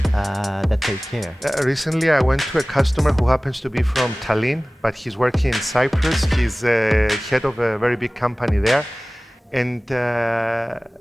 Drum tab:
HH |x-----------x-----x-----x-----------------------x-----------x-----------x-----------x--x--x--x--|x-----------x-----x-----x-----------------------x-----------x-----------x---x---x---o-----------|------------------------------------------------------------------------------------------------|------------------------------------------------------------------------------------------------|
CP |------------------------------------------------x-----------------------------------------------|------------------------------------------------x-----------------------------------------------|------------------------------------------------x-----------------------------------------------|------------------------------------------------x-----------------------------x-----x-----------|
BD |o-----------------------------------o-----------------------------------------------------------|------------------------------------o-----------------------------------o-----------o-----o-----|o-----------------------------------o-----------------------------------------------------------|------------------------------------o-----------------------------------o-----------o-----o-----|

HH |------------------------------------------------------------------------------------------------|------------------------------------------------------------------------------------------------|
CP |------------------------------------------------x-----------------------------------------------|------------------------------------------------x-----------------------------------------------|
BD |o-----------------------------------o-----------------------------------------------------------|------------------------------------o-----------------------------------------------------------|